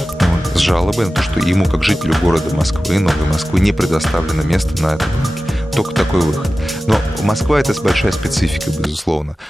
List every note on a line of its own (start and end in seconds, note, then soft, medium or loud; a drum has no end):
0.00 8.86 D#3 medium
0.00 8.86 A#3 medium
0.00 8.86 A#4 medium
0.00 3.53 D#5 medium
0.09 closed hi-hat medium
0.09 high woodblock medium
0.09 shaker soft
0.21 0.28 D#2 medium
0.21 kick loud
0.21 clap loud
0.21 closed hi-hat medium
0.21 shaker soft
0.33 0.40 D#2 medium
0.33 closed hi-hat soft
0.45 0.49 D#3 medium
0.45 kick medium
0.45 open hi-hat medium
0.45 high woodblock medium
0.45 shaker medium
0.57 0.67 C#3 medium
0.57 closed hi-hat soft
0.57 shaker soft
0.69 0.76 F#2 medium
0.69 kick loud
0.69 closed hi-hat medium
0.69 shaker soft
0.81 0.91 D#2 medium
0.81 closed hi-hat soft
0.93 open hi-hat loud
0.93 shaker medium
1.05 closed hi-hat medium
1.05 shaker soft
1.17 1.24 C#2 loud
1.17 kick loud
1.17 clap loud
1.17 closed hi-hat medium
1.17 shaker soft
1.29 1.35 D#2 medium
1.29 closed hi-hat soft
1.41 open hi-hat medium
1.41 high woodblock medium
1.41 shaker medium
1.53 closed hi-hat medium
1.53 shaker soft
1.65 1.71 D#2 medium
1.65 kick loud
1.65 closed hi-hat medium
1.65 shaker soft
1.89 1.95 C#3 medium
1.89 open hi-hat loud
1.89 shaker medium
2.01 closed hi-hat soft
2.01 high woodblock medium
2.01 shaker soft
2.13 2.20 D#2 medium
2.13 kick loud
2.13 clap loud
2.13 closed hi-hat medium
2.13 shaker soft
2.25 2.32 D#2 medium
2.25 closed hi-hat soft
2.37 2.41 D#3 medium
2.37 open hi-hat medium
2.37 high woodblock medium
2.37 shaker medium
2.49 2.59 C#3 medium
2.49 closed hi-hat soft
2.49 shaker soft
2.61 2.67 F#2 medium
2.61 kick loud
2.61 closed hi-hat medium
2.61 shaker soft
2.73 2.83 D#2 medium
2.73 closed hi-hat soft
2.85 open hi-hat loud
2.85 shaker medium
2.97 closed hi-hat soft
2.97 shaker soft
3.09 3.16 C#2 loud
3.09 kick loud
3.09 clap loud
3.09 closed hi-hat medium
3.09 shaker soft
3.21 3.27 D#2 medium
3.21 closed hi-hat soft
3.33 open hi-hat medium
3.33 shaker medium
3.45 closed hi-hat medium
3.45 shaker soft
3.57 3.64 D#2 medium
3.57 8.86 C#5 medium
3.57 kick loud
3.57 closed hi-hat medium
3.57 shaker soft
3.81 3.88 C#3 loud
3.81 open hi-hat loud
3.81 shaker medium
3.93 closed hi-hat medium
3.93 high woodblock medium
3.93 shaker soft
4.05 4.11 D#2 medium
4.05 kick loud
4.05 clap loud
4.05 closed hi-hat medium
4.05 shaker soft
4.17 4.23 D#2 medium
4.17 closed hi-hat soft
4.29 4.33 D#3 medium
4.29 kick medium
4.29 open hi-hat medium
4.29 high woodblock medium
4.29 shaker medium
4.41 4.51 C#3 medium
4.41 closed hi-hat soft
4.41 shaker soft
4.53 4.59 F#2 medium
4.53 kick loud
4.53 closed hi-hat medium
4.53 shaker soft
4.65 4.75 D#2 medium
4.65 closed hi-hat soft
4.77 open hi-hat loud
4.77 shaker medium
4.89 closed hi-hat medium
4.89 shaker soft
5.01 5.07 C#2 loud
5.01 kick loud
5.01 clap loud
5.01 closed hi-hat medium
5.01 shaker soft
5.13 5.19 D#2 medium
5.13 closed hi-hat soft
5.25 open hi-hat medium
5.25 high woodblock medium
5.25 shaker medium
5.37 closed hi-hat medium
5.37 shaker soft
5.49 5.55 D#2 medium
5.49 kick loud
5.49 closed hi-hat medium
5.49 shaker soft
5.73 5.79 C#3 loud
5.73 open hi-hat loud
5.73 shaker medium
5.85 closed hi-hat soft
5.85 high woodblock medium
5.85 shaker soft
5.97 6.03 D#2 medium
5.97 kick loud
5.97 clap loud
5.97 closed hi-hat medium
5.97 shaker soft
6.09 6.15 D#2 medium
6.09 closed hi-hat soft
6.21 6.25 D#3 medium
6.21 open hi-hat medium
6.21 high woodblock medium
6.21 shaker medium
6.33 6.43 C#3 medium
6.33 closed hi-hat soft
6.33 shaker soft
6.45 6.51 F#2 medium
6.45 kick loud
6.45 closed hi-hat medium
6.45 shaker soft
6.57 6.67 D#2 medium
6.57 closed hi-hat soft
6.69 open hi-hat loud
6.69 shaker medium
6.81 closed hi-hat medium
6.81 shaker soft
6.93 6.99 C#2 loud
6.93 kick loud
6.93 clap loud
6.93 closed hi-hat medium
6.93 shaker soft
7.05 7.11 D#2 medium
7.05 closed hi-hat soft
7.17 open hi-hat medium
7.17 shaker medium
7.29 closed hi-hat medium
7.29 shaker soft
7.41 7.47 D#2 medium
7.41 kick loud
7.41 closed hi-hat medium
7.41 shaker soft
7.65 7.72 C#3 loud
7.65 open hi-hat medium
7.65 shaker medium
7.77 closed hi-hat medium
7.77 high woodblock medium
7.77 shaker soft
7.89 7.96 D#2 medium
7.89 kick loud
7.89 clap loud
7.89 closed hi-hat medium
7.89 shaker soft
8.01 8.07 D#2 medium
8.01 closed hi-hat soft
8.13 8.17 D#3 medium
8.13 kick medium
8.13 open hi-hat medium
8.13 high woodblock medium
8.13 shaker medium
8.25 8.35 C#3 medium
8.25 closed hi-hat medium
8.25 shaker soft
8.37 8.43 F#2 medium
8.37 kick loud
8.37 closed hi-hat medium
8.37 shaker soft
8.49 8.59 D#2 medium
8.49 closed hi-hat soft
8.61 open hi-hat loud
8.61 shaker medium
8.73 closed hi-hat medium
8.73 shaker soft